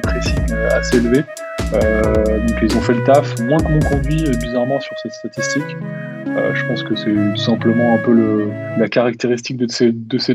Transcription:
<<
  \new Staff \with { instrumentName = "Flute" } { \time 4/4 \key cis \minor \tempo 4 = 135 e''8 dis''8 cis''4~ cis''16 e''8 dis''16 e''4 | cis''8 b'8 dis''4 b'4. cis''8 | dis''8 cis''8 dis''2. | cis''8 b'8 dis''4 cis''4. dis''8 |
e''8 dis''8 cis''4~ cis''16 e''8 dis''16 e''4 | }
  \new Staff \with { instrumentName = "Analog synth pad" } { \time 4/4 \key cis \minor r1 | r1 | r1 | <cis b e'>1 |
<a cis''>1 | }
  \new Staff \with { instrumentName = "Synth pluck" } { \clef bass \time 4/4 \key cis \minor r1 | r1 | r1 | cis8 e8 gis4 cis'8 cis8 e8 gis8 |
a,8 cis8 e4 cis'8 a,8 cis8 e8 | }
  \new Staff \with { instrumentName = "808-style bass" } { \clef bass \time 4/4 \key cis \minor a,,8 a,,16 a,,4.~ a,,16 r4 a,,8 | b,,8 b,16 b,,4. b,4. r16 | gis,,8 gis,,16 gis,,4~ gis,,16 r2 | r1 |
r1 | }
  \new DrumStaff \with { instrumentName = "Drums" } \drummode { \time 4/4 <hh bd>8 <hho bd>16 bd16 hh8 hh8 <hc hh sn>8 hh8 \tuplet 3/2 { hh16 r16 r16 <hc hh bd sn>16 hh16 hh16 } | <hh bd>8 <hh bd>16 bd16 hh8 hh8 <hc hh sn>4 hh8 hh8 | <hh bd>8 <hho bd>16 bd16 \tuplet 3/2 { hh16 hh16 hh16 hh16 hh16 hh16 } r4 r4 | r4 r4 r4 r4 |
r4 r4 r4 r4 | }
>>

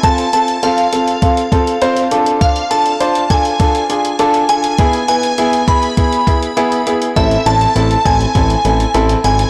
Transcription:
<<
  \new Staff \with { instrumentName = "Synth bell" } { \time 4/4 \key a \minor \tempo 4 = 101 a''8 a''8 f''2~ f''8 r8 | f''8 a''4 gis''2 gis''8~ | gis''8 gis''4 b''2 r8 | e''8 a''4 gis''4. r8 gis''8 | }
  \new Staff \with { instrumentName = "Grand piano" } { \time 4/4 \key a \minor <c' f' a'>8 <c' f' a'>8 <c' f' a'>8 <c' f' a'>8 <c' f' a'>8 <c' f' a'>8 <c' f' c''>8 <d' f' a'>8~ | <d' f' a'>8 <d' f' a'>8 <d' f' c''>8 <d' f' a'>8 <d' f' a'>8 <d' f' gis'>8 <d' f' a'>8 <d' f' a'>8 | <b e' gis'>8 <b e' b'>8 <b e' gis'>8 <b e' gis'>8 <b e' gis'>8 <b e' gis'>8 <b e' gis'>8 <b e' gis'>8 | <c' e' a'>8 <c' e' a'>8 <c' e' a'>8 <c' e' a'>8 <c' e' a'>8 <c' e' a'>8 <c' e' a'>8 <c' e' a'>8 | }
  \new Staff \with { instrumentName = "Analog synth bass" } { \clef bass \time 4/4 \key a \minor r1 | r1 | r1 | a,,8 a,,8 a,,8 a,,8 a,,8 a,,8 a,,8 gis,,8 | }
  \new DrumStaff \with { instrumentName = "Drums" } \drummode { \time 4/4 <hh bd>16 hh16 hh16 hh16 hh16 hh16 hh16 hh16 <hh bd>16 hh16 <hh bd>16 hh16 hh16 hh16 hh16 hh16 | <hh bd>16 hh16 hh16 hh16 hh16 hh16 <hh bd>16 hh16 <hh bd>16 hh16 hh16 hh16 hh16 hh16 hh16 hh16 | <hh bd>16 hh16 hh16 hh16 hh16 hh16 <hh bd>16 hh16 <hh bd>16 hh16 <hh bd>16 hh16 hh16 hh16 hh16 hh16 | <hh bd>16 hh16 hh16 hh16 hh16 hh16 <hh bd>16 hh16 <hh bd>16 hh16 hh16 hh16 hh16 hh16 hh16 hh16 | }
>>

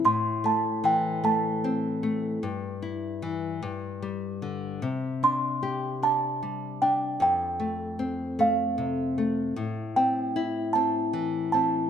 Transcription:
<<
  \new Staff \with { instrumentName = "Music box" } { \time 6/8 \key c \major \tempo 4. = 51 c'''8 a''8 g''8 a''4.~ | a''2 r4 | r8 c'''4 a''4 g''8 | g''4. f''4 r8 |
r8 g''4 a''4 a''8 | }
  \new Staff \with { instrumentName = "Nylon-string guitar" } { \time 6/8 \key c \major a,8 a8 e8 a8 c'8 a8 | g,8 e'8 e8 g,8 g8 d8 | c8 d'8 g'8 d'8 g8 d'8 | f,8 a8 c'8 a8 c8 a8 |
a,8 c'8 e'8 c'8 e8 c'8 | }
>>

